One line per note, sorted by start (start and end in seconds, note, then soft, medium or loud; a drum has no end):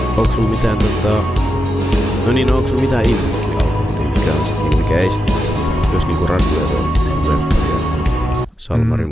0.00 0.22 B1 medium
0.00 0.39 B3 medium
0.00 0.13 D#4 medium
0.00 0.12 F#4 medium
0.00 0.11 C#5 medium
0.12 0.41 D#4 medium
0.12 0.40 F#4 medium
0.12 0.39 C#5 medium
0.24 0.51 B1 medium
0.24 kick medium
0.24 closed hi-hat medium
0.40 0.53 D#4 medium
0.40 0.53 F#4 soft
0.40 0.54 C#5 medium
0.52 0.79 B1 medium
0.52 0.79 B3 medium
0.52 0.68 D#4 medium
0.52 0.67 F#4 medium
0.52 0.66 C#5 medium
0.52 closed hi-hat soft
0.67 0.80 D#4 soft
0.67 0.80 F#4 medium
0.67 0.81 C#5 medium
0.80 1.34 F1 medium
0.80 1.06 B3 medium
0.80 1.08 D#4 medium
0.80 1.09 F#4 medium
0.80 1.09 C#5 medium
0.80 kick medium
0.80 snare medium
0.80 closed hi-hat medium
1.08 1.35 B3 medium
1.08 1.22 D#4 medium
1.08 1.21 F#4 medium
1.08 1.20 C#5 medium
1.08 closed hi-hat medium
1.21 1.35 D#4 soft
1.21 1.35 F#4 medium
1.21 1.34 C#5 medium
1.35 1.89 F#1 medium
1.35 1.90 F#3 medium
1.35 1.92 G#3 medium
1.35 1.79 C#4 medium
1.35 1.78 G#4 medium
1.35 1.76 A#4 medium
1.35 kick medium
1.35 closed hi-hat medium
1.65 closed hi-hat medium
1.77 1.92 C#4 soft
1.77 1.93 G#4 medium
1.77 1.93 A#4 medium
1.77 snare soft
1.92 2.45 F#1 medium
1.92 2.34 F#3 medium
1.92 2.19 G#3 medium
1.92 2.07 C#4 medium
1.92 2.05 G#4 medium
1.92 2.04 A#4 medium
1.92 kick medium
1.92 snare medium
1.92 closed hi-hat medium
2.05 2.20 C#4 medium
2.05 2.21 G#4 medium
2.05 2.22 A#4 medium
2.20 2.62 G#3 medium
2.20 2.35 C#4 medium
2.20 2.34 G#4 medium
2.20 2.33 A#4 medium
2.20 closed hi-hat medium
2.34 2.63 C#4 medium
2.34 2.62 G#4 medium
2.34 2.61 A#4 medium
2.48 2.75 F#1 medium
2.48 kick loud
2.48 closed hi-hat medium
2.62 2.75 C#4 medium
2.62 2.76 G#4 soft
2.62 2.76 A#4 medium
2.75 3.03 F#1 medium
2.75 3.03 G#3 medium
2.75 2.90 C#4 medium
2.75 2.88 G#4 medium
2.75 2.87 A#4 medium
2.75 closed hi-hat soft
2.89 3.03 C#4 medium
2.89 3.04 G#4 medium
2.89 3.05 A#4 medium
3.03 3.31 F#1 medium
3.03 3.30 F#3 medium
3.03 3.30 G#3 medium
3.03 3.31 C#4 medium
3.03 3.31 G#4 medium
3.03 3.31 A#4 medium
3.03 kick medium
3.03 snare medium
3.03 closed hi-hat medium
3.31 3.59 G#1 medium
3.31 3.57 G#3 medium
3.31 3.45 B3 medium
3.31 3.47 D#4 medium
3.31 3.44 B4 medium
3.31 closed hi-hat medium
3.45 3.58 B3 medium
3.45 3.59 D#4 medium
3.45 3.59 B4 medium
3.58 3.86 G#1 medium
3.58 4.12 G#3 medium
3.58 4.00 B3 medium
3.58 4.02 D#4 medium
3.58 3.99 B4 medium
3.58 kick loud
3.58 closed hi-hat medium
3.88 4.15 G#1 medium
3.88 closed hi-hat medium
4.00 4.14 B3 medium
4.00 4.14 D#4 soft
4.00 4.14 B4 medium
4.14 4.69 G#1 medium
4.14 4.40 G#3 medium
4.14 4.28 B3 medium
4.14 4.30 D#4 medium
4.14 4.27 B4 medium
4.14 kick medium
4.14 snare medium
4.14 closed hi-hat medium
4.28 4.42 B3 medium
4.28 4.42 D#4 medium
4.28 4.43 B4 medium
4.42 4.85 G#3 medium
4.42 4.56 B3 medium
4.42 4.58 D#4 medium
4.42 4.55 B4 medium
4.42 closed hi-hat medium
4.56 4.84 B3 medium
4.56 4.85 D#4 medium
4.56 4.82 B4 medium
4.72 4.98 G#1 medium
4.72 kick loud
4.72 closed hi-hat medium
4.84 4.99 B3 soft
4.84 4.99 D#4 soft
4.84 4.99 B4 medium
4.98 5.27 G#1 medium
4.98 5.25 G#3 medium
4.98 5.12 B3 medium
4.98 5.14 D#4 medium
4.98 5.11 B4 medium
4.98 closed hi-hat soft
5.12 5.27 B3 soft
5.12 5.27 D#4 medium
5.12 5.27 B4 medium
5.26 5.54 G#1 medium
5.26 5.53 G#3 medium
5.26 5.54 B3 medium
5.26 5.55 D#4 medium
5.26 5.54 B4 medium
5.26 kick medium
5.26 snare medium
5.26 closed hi-hat medium
5.54 5.82 D#2 medium
5.54 5.81 D#3 medium
5.54 5.82 A#3 medium
5.54 5.71 C#4 medium
5.54 5.69 F#4 medium
5.54 5.69 C#5 medium
5.54 closed hi-hat medium
5.69 5.83 C#4 medium
5.69 5.83 F#4 medium
5.69 5.85 C#5 medium
5.83 6.37 D#2 medium
5.83 6.38 D#3 medium
5.83 6.38 A#3 medium
5.83 6.26 C#4 medium
5.83 6.25 F#4 medium
5.83 6.23 C#5 medium
5.83 kick loud
5.83 closed hi-hat medium
6.12 closed hi-hat medium
6.24 6.40 C#4 soft
6.24 6.40 F#4 medium
6.24 6.40 C#5 medium
6.39 6.92 D#2 medium
6.39 6.81 D#3 medium
6.39 6.65 A#3 medium
6.39 6.53 C#4 medium
6.39 6.53 F#4 medium
6.39 6.51 C#5 medium
6.39 kick medium
6.39 snare medium
6.39 closed hi-hat medium
6.52 6.67 C#4 medium
6.52 6.68 F#4 medium
6.52 6.68 C#5 medium
6.66 7.09 A#3 medium
6.66 6.82 C#4 medium
6.66 6.81 F#4 medium
6.66 6.80 C#5 medium
6.66 closed hi-hat medium
6.80 7.11 C#4 medium
6.80 7.10 F#4 medium
6.80 7.09 C#5 medium
6.95 7.22 D#2 medium
6.95 kick loud
6.95 closed hi-hat medium
7.09 7.23 C#4 soft
7.09 7.24 F#4 soft
7.09 7.25 C#5 medium
7.23 7.49 D#2 medium
7.23 7.51 A#3 medium
7.23 7.40 C#4 medium
7.23 7.38 F#4 medium
7.23 7.36 C#5 medium
7.23 closed hi-hat soft
7.37 7.52 C#4 medium
7.37 7.52 F#4 medium
7.37 7.53 C#5 medium
7.51 7.77 D#2 medium
7.51 8.05 D#3 medium
7.51 7.77 A#3 medium
7.51 7.78 C#4 medium
7.51 7.79 F#4 medium
7.51 7.80 C#5 medium
7.51 kick loud
7.51 snare medium
7.51 closed hi-hat medium
7.78 8.05 D#2 medium
7.78 8.05 A#3 medium
7.78 7.94 C#4 medium
7.78 7.92 F#4 medium
7.78 7.91 C#5 medium
7.78 closed hi-hat medium
7.91 8.06 C#4 medium
7.91 8.07 F#4 medium
7.91 8.08 C#5 medium
8.05 8.33 B1 medium
8.05 8.45 B3 medium
8.05 8.45 D#4 medium
8.05 8.45 F#4 medium
8.05 8.45 C#5 medium
8.05 kick loud
8.05 closed hi-hat medium
8.34 8.45 B1 medium
8.34 closed hi-hat soft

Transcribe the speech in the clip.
Onko sulla mitään tota... No niin, no onko sulla mitään inhokkia alkoholia, mikä on sit niinku, mikä ei sit maistu? Jos niinku Radler on sun lemppari ja Salmari Mm.